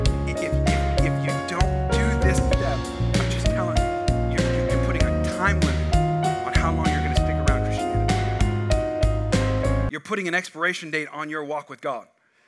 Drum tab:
CC |----------------|x---------------|----------------|----------------|
HH |x-x-x-x-x-x-----|--x-x-x-x-x-x-x-|x-x-x-x-x-x-x-x-|x-x-x-x-x-x-x-x-|
CP |----x-----------|----x-------x---|----x-------x---|----x-------x---|
SD |----o-------o---|----o-------o-o-|----o-------o---|----o-------o---|
T2 |--------------o-|----------------|----------------|----------------|
FT |---------------o|----------------|----------------|----------------|
BD |o-----o---o-----|o-----o-o-o-----|o-----o---o---o-|o-----o-o-o-----|